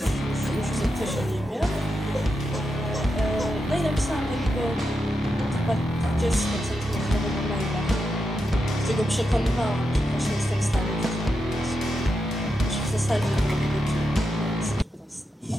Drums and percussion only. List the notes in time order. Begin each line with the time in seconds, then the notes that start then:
0.06 kick, crash
0.84 kick, crash
1.62 kick, snare, crash
2.26 kick
2.40 crash
3.04 kick
3.18 kick, crash
3.96 kick, crash
4.46 kick
4.78 snare
5.24 high tom
5.39 high tom
5.54 mid tom
6.03 floor tom
6.18 floor tom
6.33 kick, crash
6.81 crash
6.98 snare
7.11 kick, crash
7.60 crash
7.89 kick, snare, crash
8.38 crash
8.53 kick
8.68 crash
9.17 crash
9.32 kick
9.46 kick, crash
9.95 kick, crash
10.25 crash
10.73 kick, crash
11.02 snare, crash
11.27 kick
11.52 crash
11.81 crash
12.06 kick
12.31 crash
12.60 kick, crash
13.08 crash
13.25 snare
13.38 kick, crash
13.86 crash
14.15 kick, snare, crash
14.65 crash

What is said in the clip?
już, już co- coś o niej wiem. E, No i napisałam takiego 20-centymetrowego maila chyba, gdzie go przekonywałam, że właśnie jestem w stanie to zrobić i, i że w zasadzie to będzie chyba dosyć proste.